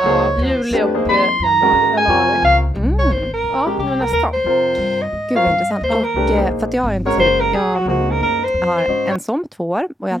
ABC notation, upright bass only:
X:1
M:3/4
L:1/8
Q:"Swing" 1/4=176
K:Db
V:1 name="Upright bass" clef=bass
D,,2 E,, z F,,2 | F,,2 G,,2 A,,2 | F,,2 D,,2 C,,2 | [K:Abmix] A,,,2 B,,,2 C,,2 |
E,,2 F,,2 =G,,2 | A,,2 =G,,2 E,,2 | C,,2 B,,,2 A,,,2 | G,,,2 B,,,2 D,,2 |
G,,2 F,,2 A,,2 |]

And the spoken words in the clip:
Ja, Juli och eh, januari. januari. Mm. Mm. Ja, men nästan. Gud vad intressant. Ja. Och, eh, för att jag, har en jag mm, har en son två år och jag mm.